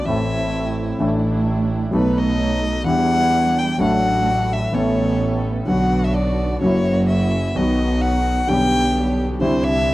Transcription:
0.05 0.96 A1 medium
0.05 0.96 A2 medium
0.05 0.95 E3 medium
0.05 0.95 A3 medium
0.05 0.96 A3 medium
0.05 0.96 C4 medium
0.05 0.96 E4 medium
0.05 0.97 A4 medium
0.05 0.99 E5 medium
0.98 1.89 A1 medium
0.98 1.89 A2 medium
0.98 1.88 E3 medium
0.98 1.88 A3 medium
0.98 1.89 A3 medium
0.98 1.89 D4 medium
0.98 1.89 E4 medium
0.98 1.90 A4 medium
1.91 2.81 B1 medium
1.91 2.82 B1 medium
1.91 2.82 B2 medium
1.91 2.81 F#3 medium
1.91 2.82 A3 medium
1.91 2.81 B3 medium
1.91 2.82 B3 medium
1.91 2.82 D#4 medium
1.91 2.82 A4 medium
1.91 2.20 B4 medium
2.18 2.86 D#5 loud
2.84 3.75 E2 medium
2.84 3.76 E2 medium
2.84 2.85 E3 medium
2.84 3.75 E3 medium
2.84 3.75 G3 medium
2.84 3.75 B3 medium
2.84 3.75 D4 medium
2.84 3.75 D4 soft
2.84 3.75 E4 medium
2.84 3.60 F#5 loud
2.88 3.76 G4 medium
3.59 3.81 G5 loud
3.78 4.69 A1 medium
3.78 4.69 A2 medium
3.78 4.68 F#3 medium
3.78 4.68 A3 medium
3.78 4.69 A3 medium
3.78 4.69 D4 medium
3.78 4.69 D4 soft
3.78 4.69 F#4 medium
3.78 4.70 A4 medium
3.78 4.54 F#5 loud
4.53 4.76 E5 medium
4.72 5.63 A1 medium
4.72 5.63 A2 medium
4.72 5.62 E3 medium
4.72 5.63 B3 soft
4.72 5.63 B3 medium
4.72 5.63 C#4 medium
4.72 5.64 C#4 soft
4.72 5.63 A4 medium
4.72 5.45 C#5 medium
4.76 5.64 A4 medium
5.66 6.57 B1 medium
5.66 6.57 B2 medium
5.66 6.56 D3 medium
5.66 6.57 F#3 medium
5.66 6.57 B3 medium
5.66 6.58 B3 medium
5.66 6.57 D4 medium
5.66 6.57 F#4 medium
5.66 6.06 F#5 medium
5.70 6.58 F#4 medium
6.04 6.17 E5 medium
6.15 6.61 D5 medium
6.61 7.51 F#1 medium
6.61 7.51 F#2 medium
6.61 7.50 C#3 medium
6.61 7.51 F#3 medium
6.61 7.51 A#3 medium
6.61 7.52 A#3 soft
6.61 7.51 E4 medium
6.61 7.51 F#4 medium
6.61 7.06 C#5 medium
6.65 7.53 E4 medium
7.09 7.58 E5 medium
7.54 8.44 B1 medium
7.54 8.44 B2 medium
7.54 8.43 D#3 medium
7.54 8.44 F#3 medium
7.54 8.44 B3 medium
7.54 8.44 D#4 medium
7.54 8.44 F#4 medium
7.54 8.02 D#5 medium
7.58 8.45 F#4 medium
8.01 8.50 F#5 medium
8.47 9.37 B1 medium
8.47 9.37 B2 medium
8.47 9.36 D3 medium
8.47 9.37 G3 soft
8.47 9.37 B3 medium
8.47 9.37 D4 medium
8.47 9.37 G4 medium
8.47 9.38 G4 medium
8.47 9.18 G5 loud
9.39 9.94 C2 medium
9.39 9.94 C3 medium
9.39 9.94 D3 medium
9.39 9.94 G3 medium
9.39 9.94 C4 medium
9.39 9.94 D4 medium
9.39 9.94 E4 medium
9.39 9.66 C5 medium
9.44 9.94 E4 medium
9.64 9.94 E5 loud

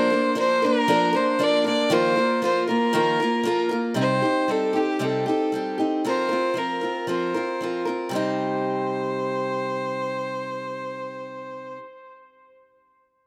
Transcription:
0.00 0.12 F3 medium
0.00 0.12 A#3 medium
0.00 0.11 D4 medium
0.00 0.35 C5 loud
0.10 0.35 A#3 soft
0.10 0.35 D4 medium
0.10 0.37 A#4 medium
0.35 0.62 F3 medium
0.35 0.62 A#3 medium
0.35 0.63 D4 medium
0.35 0.61 A#4 medium
0.39 0.66 C5 loud
0.62 0.87 A#3 soft
0.62 0.88 D4 soft
0.62 0.88 A#4 medium
0.62 1.17 A#4 loud
0.88 1.14 F3 medium
0.88 1.14 A#3 medium
0.88 1.13 D4 medium
0.88 1.12 A#4 medium
1.13 1.38 A#3 medium
1.13 1.39 D4 medium
1.13 1.39 A#4 medium
1.13 1.45 C5 medium
1.39 1.65 F3 medium
1.39 1.65 A#3 medium
1.39 1.65 D4 medium
1.39 1.63 A#4 medium
1.43 1.66 D5 loud
1.64 1.90 A#3 soft
1.64 1.92 D4 soft
1.64 1.90 A#4 medium
1.64 1.94 D5 medium
1.90 2.16 D#3 medium
1.90 2.16 F3 medium
1.90 2.17 A#3 medium
1.90 2.16 F4 loud
1.90 2.14 A#4 medium
1.90 2.43 C5 loud
2.16 2.41 A#3 soft
2.16 2.42 F4 soft
2.16 2.42 A#4 medium
2.42 2.68 F3 medium
2.42 2.68 A#3 medium
2.42 2.68 F4 medium
2.42 2.66 A#4 medium
2.42 2.67 C5 loud
2.67 2.92 A#3 soft
2.67 2.93 F4 soft
2.67 2.94 A#4 medium
2.67 3.67 A#4 medium
2.93 3.19 D#3 medium
2.93 3.19 F3 medium
2.93 3.19 A#3 medium
2.93 3.20 F4 medium
2.93 3.19 A#4 medium
3.20 3.44 A#3 medium
3.20 3.45 F4 medium
3.20 3.46 A#4 medium
3.43 3.70 F3 medium
3.43 3.71 A#3 medium
3.43 3.70 F4 medium
3.47 3.68 A#4 medium
3.69 3.96 A#3 soft
3.69 3.96 F4 medium
3.69 3.96 A#4 medium
3.94 4.21 C3 medium
3.94 4.22 G3 medium
3.94 4.22 C4 medium
3.94 4.22 D#4 medium
3.94 4.21 G4 medium
4.01 4.52 C5 loud
4.22 4.48 C4 soft
4.22 4.48 D#4 soft
4.22 4.48 G4 medium
4.48 4.74 G3 medium
4.48 4.75 C4 medium
4.48 4.74 D#4 medium
4.48 4.72 G4 medium
4.48 4.78 A4 medium
4.73 4.99 C4 soft
4.73 5.00 D#4 soft
4.73 4.99 G4 soft
4.73 5.04 G4 medium
4.99 5.25 C3 medium
4.99 5.26 G3 medium
4.99 5.26 C4 medium
4.99 5.26 D#4 medium
4.99 5.25 G4 medium
4.99 5.27 A4 medium
5.26 5.52 C4 soft
5.26 5.53 D#4 soft
5.26 5.52 G4 medium
5.26 5.75 A4 medium
5.52 5.78 G3 medium
5.52 5.79 C4 medium
5.52 5.78 D#4 medium
5.52 5.77 G4 medium
5.78 6.04 C4 soft
5.78 6.04 D#4 soft
5.78 6.04 G4 soft
6.04 6.30 F3 medium
6.04 6.30 C4 medium
6.04 6.30 F4 medium
6.04 6.28 A#4 medium
6.04 6.59 C5 loud
6.29 6.56 F4 soft
6.29 6.55 A#4 soft
6.33 6.54 C4 soft
6.54 6.81 F3 medium
6.54 6.81 C4 medium
6.54 6.82 F4 medium
6.54 6.80 A#4 medium
6.54 7.08 A#4 medium
6.81 7.07 C4 soft
6.81 7.08 F4 soft
6.81 7.07 A#4 soft
7.07 7.33 F3 medium
7.07 7.34 C4 medium
7.07 7.34 F4 medium
7.07 7.33 A#4 medium
7.07 7.82 C5 medium
7.34 7.61 C4 soft
7.34 7.61 F4 soft
7.34 7.60 A#4 medium
7.61 7.86 F3 medium
7.61 7.87 C4 medium
7.61 7.86 F4 medium
7.61 7.84 A#4 medium
7.85 8.12 C4 soft
7.85 8.12 F4 soft
7.85 8.11 A#4 medium
8.09 11.77 C3 medium
8.09 11.79 G3 medium
8.09 11.81 C4 medium
8.09 11.76 C5 medium
8.15 11.83 D#4 medium
8.15 11.84 G4 medium

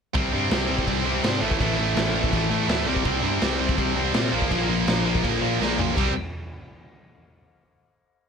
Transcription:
0.14 0.30 C2 loud
0.14 0.31 C3 medium
0.14 0.32 G3 medium
0.14 0.33 C4 loud
0.14 kick loud
0.14 crash medium
0.33 0.48 G2 loud
0.33 0.50 C3 medium
0.33 0.51 G3 medium
0.33 0.52 C4 medium
0.51 0.67 C2 loud
0.51 0.67 C3 medium
0.51 0.68 G3 medium
0.51 0.69 C4 loud
0.51 snare loud
0.51 crash medium
0.68 0.85 C2 medium
0.68 0.86 C3 loud
0.68 0.86 G3 loud
0.68 0.88 C4 loud
0.79 kick loud
0.87 1.18 C2 medium
0.87 1.04 C3 medium
0.87 1.05 G3 loud
0.87 1.06 C4 medium
0.87 kick loud
0.87 crash medium
1.06 1.23 C3 medium
1.06 1.23 G3 medium
1.06 1.24 C4 medium
1.24 1.39 G#2 medium
1.24 1.41 C3 loud
1.24 1.41 G3 loud
1.24 1.42 C4 loud
1.24 snare loud
1.24 crash medium
1.42 1.57 A1 medium
1.42 1.58 A2 loud
1.42 1.60 E3 loud
1.42 1.59 A3 loud
1.51 kick medium
1.60 1.75 A1 loud
1.60 1.77 A2 loud
1.60 1.78 E3 loud
1.60 1.77 A3 loud
1.60 kick loud
1.60 crash medium
1.78 1.93 A1 loud
1.78 1.94 A2 medium
1.78 1.96 E3 medium
1.78 1.95 A3 loud
1.96 2.11 A1 loud
1.96 2.13 A2 medium
1.96 2.14 E3 medium
1.96 2.14 A3 medium
1.96 snare loud
1.96 crash medium
2.14 2.30 A1 medium
2.14 2.31 A2 loud
2.14 2.32 E3 loud
2.14 2.32 A3 loud
2.24 kick medium
2.33 2.48 A1 medium
2.33 2.49 A2 medium
2.33 2.50 E3 medium
2.33 2.50 A3 medium
2.33 kick medium
2.33 crash medium
2.50 2.65 A2 medium
2.50 2.68 A2 medium
2.50 2.68 E3 medium
2.50 2.69 A3 medium
2.68 2.84 D2 medium
2.68 2.86 A2 loud
2.68 2.87 E3 loud
2.68 2.87 A3 loud
2.68 snare loud
2.68 crash medium
2.86 3.02 C2 medium
2.86 3.04 C3 loud
2.86 3.04 G3 loud
2.86 3.04 C4 loud
2.96 kick medium
3.05 3.21 C2 medium
3.05 3.22 C3 loud
3.05 3.22 G3 loud
3.05 3.23 C4 loud
3.05 kick loud
3.05 crash medium
3.23 3.38 G2 loud
3.23 3.40 C3 medium
3.23 3.41 G3 medium
3.23 3.41 C4 medium
3.41 3.57 C2 loud
3.41 3.59 C3 medium
3.41 3.59 G3 medium
3.41 3.59 C4 medium
3.41 snare loud
3.41 crash medium
3.59 3.75 C2 medium
3.59 3.76 C3 loud
3.59 3.77 G3 loud
3.59 3.77 C4 loud
3.69 kick medium
3.77 4.08 C2 medium
3.77 3.94 C3 medium
3.77 3.95 G3 medium
3.77 3.95 C4 loud
3.77 kick medium
3.77 crash medium
3.96 4.13 C3 medium
3.96 4.13 G3 medium
3.96 4.13 C4 medium
4.13 4.29 A#2 medium
4.13 4.32 C3 loud
4.13 4.32 G3 loud
4.13 4.32 C4 loud
4.13 snare loud
4.13 crash medium
4.32 4.48 A#1 medium
4.32 4.50 A#2 loud
4.32 4.50 F3 loud
4.32 4.51 A#3 loud
4.42 kick medium
4.51 4.66 A#1 loud
4.51 4.68 A#2 loud
4.51 4.69 F3 medium
4.51 4.69 A#3 loud
4.51 kick medium
4.51 crash medium
4.69 4.84 A#1 medium
4.69 4.86 A#2 medium
4.69 4.86 F3 medium
4.69 4.86 A#3 medium
4.87 5.03 A#1 loud
4.87 5.03 A#2 medium
4.87 5.04 F3 medium
4.87 5.04 A#3 medium
4.87 snare loud
4.87 crash medium
5.05 5.21 A#1 medium
5.05 5.22 A#2 medium
5.05 5.23 F3 loud
5.05 5.23 A#3 loud
5.15 kick medium
5.23 5.39 A#1 medium
5.23 5.40 A#2 medium
5.23 5.41 F3 loud
5.23 5.41 A#3 loud
5.23 kick medium
5.23 crash medium
5.41 5.58 A#2 medium
5.41 5.57 A#2 loud
5.41 5.59 F3 medium
5.41 5.59 A#3 medium
5.60 5.75 A#1 medium
5.60 5.76 A#2 loud
5.60 5.77 F3 loud
5.60 5.77 A#3 loud
5.60 snare medium
5.77 5.94 A#1 medium
5.77 5.95 A#2 medium
5.77 5.96 F3 medium
5.77 5.96 A#3 loud
5.77 floor tom loud
5.95 6.14 C2 loud
5.95 6.11 C3 loud
5.95 6.11 G3 loud
5.95 6.11 C4 loud
5.95 kick loud
5.95 crash medium

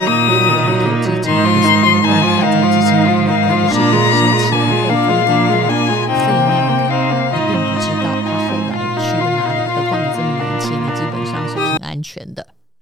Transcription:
0.00 1.22 D#4 medium
0.06 1.06 A#2 medium
0.06 0.29 A#3 medium
0.06 0.86 D#6 medium
0.28 0.49 F#3 medium
0.48 0.69 D#3 medium
0.67 0.87 F#3 medium
0.86 1.07 A#3 medium
1.06 1.25 F#3 medium
1.26 2.29 G#2 medium
1.26 1.47 D#3 medium
1.26 1.46 D#4 medium
1.26 2.06 C6 loud
1.45 1.66 F3 medium
1.45 1.66 F4 medium
1.64 1.86 D#3 soft
1.64 1.84 D#4 medium
1.83 2.03 F3 medium
1.83 2.01 F4 medium
2.02 2.25 D#3 medium
2.02 2.23 D#4 medium
2.02 2.45 G#5 medium
2.21 2.45 F3 medium
2.21 2.44 F4 medium
2.43 3.57 G#2 medium
2.43 2.65 D#3 medium
2.43 2.64 D#4 medium
2.43 3.27 F5 medium
2.62 2.85 F3 medium
2.62 2.83 F4 soft
2.84 3.09 D#3 medium
2.84 3.07 D#4 medium
3.05 3.31 F3 medium
3.05 3.29 F4 soft
3.27 3.52 D#3 medium
3.27 3.51 D#4 medium
3.27 3.72 F5 medium
3.49 3.72 F3 medium
3.49 3.70 F4 soft
3.71 4.76 A#2 medium
3.71 3.94 A#3 medium
3.71 3.94 D4 medium
3.71 4.53 A#5 loud
3.93 4.14 G#3 medium
3.93 4.14 F4 medium
4.12 4.34 A#3 medium
4.12 4.34 D4 medium
4.32 4.52 G#3 medium
4.32 4.51 F4 soft
4.51 4.72 A#3 soft
4.51 4.72 D4 medium
4.51 4.91 G#5 medium
4.71 4.92 G#3 soft
4.71 4.91 F4 medium
4.89 5.94 A#2 medium
4.89 5.10 A#3 medium
4.89 5.11 D4 medium
4.89 5.70 F5 medium
5.08 5.28 G#3 medium
5.08 5.28 F4 medium
5.29 5.50 A#3 medium
5.29 5.50 D4 soft
5.49 5.71 G#3 soft
5.49 5.70 F4 soft
5.69 5.91 A#3 medium
5.69 5.90 D4 medium
5.69 6.08 G#5 medium
5.89 6.09 G#3 soft
5.89 6.08 F4 soft
6.08 7.18 C3 medium
6.08 6.31 C4 medium
6.08 6.31 D#4 medium
6.08 6.91 G5 medium
6.29 6.51 A#3 soft
6.29 6.49 C4 soft
6.48 6.70 C4 soft
6.48 6.70 D#4 soft
6.68 6.90 A#3 soft
6.68 6.89 C4 soft
6.90 7.13 C4 soft
6.90 7.13 D#4 soft
6.90 7.35 F5 medium
7.11 7.32 A#3 soft
7.11 7.32 C4 soft
7.32 8.56 G#2 medium
7.32 7.55 D#4 soft
7.32 7.56 F4 soft
7.32 8.27 D#5 medium
7.54 7.78 C4 soft
7.54 7.78 D#4 soft
7.77 8.02 D#4 soft
7.77 8.00 F4 soft
7.99 8.23 C4 soft
7.99 8.24 D#4 soft
8.23 8.50 D#4 soft
8.23 8.49 F4 soft
8.23 8.73 G#5 medium
8.47 8.72 C4 soft
8.47 8.72 D#4 soft
8.72 9.99 A#2 medium
8.72 8.98 F4 soft
8.72 11.09 F5 medium
8.97 9.22 D#4 soft
9.21 9.47 F4 soft
9.45 9.69 D#4 soft
9.45 9.68 D#4 soft
9.68 9.94 F4 soft
9.93 10.15 D#4 soft
9.93 10.16 D#4 soft
10.16 11.41 A#2 soft
10.16 10.42 A#3 soft
10.16 10.42 F4 soft
10.40 10.65 D4 soft
10.40 10.66 A#4 soft
10.64 10.89 A#3 soft
10.64 10.89 F4 soft
10.88 11.11 D4 soft
10.88 11.12 A#4 soft
11.12 11.35 A#3 soft
11.12 11.38 F4 soft
11.34 11.55 D4 soft
11.34 11.58 A#4 soft
11.56 11.77 D#3 medium
11.56 11.64 G4 medium
11.56 11.77 G5 medium
11.56 11.77 D#6 loud

